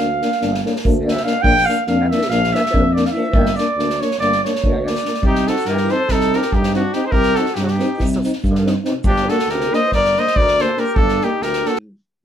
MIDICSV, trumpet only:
0, 0, Header, 1, 2, 480
1, 0, Start_track
1, 0, Tempo, 421941
1, 1635, Time_signature, 9, 3, 24, 8
1, 8353, Tempo, 425834
1, 13363, End_track
2, 0, Start_track
2, 0, Title_t, "Trumpet"
2, 0, Program_c, 0, 56
2, 0, Note_on_c, 0, 77, 80
2, 959, Note_off_c, 0, 77, 0
2, 1210, Note_on_c, 0, 76, 84
2, 1404, Note_on_c, 0, 77, 98
2, 1421, Note_off_c, 0, 76, 0
2, 1613, Note_on_c, 0, 79, 118
2, 1630, Note_off_c, 0, 77, 0
2, 1882, Note_on_c, 0, 77, 97
2, 1899, Note_off_c, 0, 79, 0
2, 2116, Note_off_c, 0, 77, 0
2, 2124, Note_on_c, 0, 77, 81
2, 2379, Note_on_c, 0, 76, 89
2, 2396, Note_off_c, 0, 77, 0
2, 2605, Note_on_c, 0, 77, 105
2, 2622, Note_off_c, 0, 76, 0
2, 2877, Note_on_c, 0, 76, 89
2, 2894, Note_off_c, 0, 77, 0
2, 3334, Note_on_c, 0, 74, 77
2, 3351, Note_off_c, 0, 76, 0
2, 3479, Note_on_c, 0, 77, 67
2, 3497, Note_off_c, 0, 74, 0
2, 3538, Note_on_c, 0, 76, 96
2, 3555, Note_off_c, 0, 77, 0
2, 4044, Note_on_c, 0, 74, 81
2, 4061, Note_off_c, 0, 76, 0
2, 4555, Note_on_c, 0, 73, 81
2, 4572, Note_off_c, 0, 74, 0
2, 4759, Note_off_c, 0, 73, 0
2, 4766, Note_on_c, 0, 74, 95
2, 5025, Note_off_c, 0, 74, 0
2, 5043, Note_on_c, 0, 73, 69
2, 5519, Note_on_c, 0, 74, 68
2, 5536, Note_off_c, 0, 73, 0
2, 5947, Note_off_c, 0, 74, 0
2, 5984, Note_on_c, 0, 63, 92
2, 6261, Note_on_c, 0, 66, 74
2, 6278, Note_off_c, 0, 63, 0
2, 6498, Note_on_c, 0, 67, 75
2, 6515, Note_off_c, 0, 66, 0
2, 6735, Note_on_c, 0, 69, 78
2, 6752, Note_off_c, 0, 67, 0
2, 6941, Note_on_c, 0, 63, 82
2, 6958, Note_off_c, 0, 69, 0
2, 7231, Note_on_c, 0, 67, 72
2, 7248, Note_off_c, 0, 63, 0
2, 7455, Note_on_c, 0, 63, 73
2, 7472, Note_off_c, 0, 67, 0
2, 7693, Note_off_c, 0, 63, 0
2, 7712, Note_on_c, 0, 62, 66
2, 7900, Note_on_c, 0, 63, 77
2, 7917, Note_off_c, 0, 62, 0
2, 8081, Note_on_c, 0, 69, 64
2, 8098, Note_off_c, 0, 63, 0
2, 8114, Note_on_c, 0, 67, 92
2, 8131, Note_off_c, 0, 69, 0
2, 8379, Note_on_c, 0, 66, 71
2, 8396, Note_off_c, 0, 67, 0
2, 8619, Note_on_c, 0, 63, 62
2, 8636, Note_off_c, 0, 66, 0
2, 8709, Note_on_c, 0, 62, 54
2, 8726, Note_off_c, 0, 63, 0
2, 8811, Note_on_c, 0, 63, 66
2, 8828, Note_off_c, 0, 62, 0
2, 9180, Note_off_c, 0, 63, 0
2, 10287, Note_on_c, 0, 62, 90
2, 10546, Note_on_c, 0, 66, 74
2, 10563, Note_off_c, 0, 62, 0
2, 10780, Note_on_c, 0, 67, 74
2, 10797, Note_off_c, 0, 66, 0
2, 11066, Note_on_c, 0, 72, 84
2, 11083, Note_off_c, 0, 67, 0
2, 11271, Note_off_c, 0, 72, 0
2, 11291, Note_on_c, 0, 70, 97
2, 11562, Note_on_c, 0, 72, 82
2, 11579, Note_off_c, 0, 70, 0
2, 11801, Note_on_c, 0, 70, 87
2, 11818, Note_off_c, 0, 72, 0
2, 12024, Note_on_c, 0, 69, 74
2, 12041, Note_off_c, 0, 70, 0
2, 12240, Note_on_c, 0, 67, 82
2, 12257, Note_off_c, 0, 69, 0
2, 12463, Note_on_c, 0, 62, 93
2, 12480, Note_off_c, 0, 67, 0
2, 12738, Note_on_c, 0, 63, 72
2, 12755, Note_off_c, 0, 62, 0
2, 12953, Note_on_c, 0, 67, 71
2, 12970, Note_off_c, 0, 63, 0
2, 13259, Note_on_c, 0, 66, 69
2, 13276, Note_off_c, 0, 67, 0
2, 13363, Note_off_c, 0, 66, 0
2, 13363, End_track
0, 0, End_of_file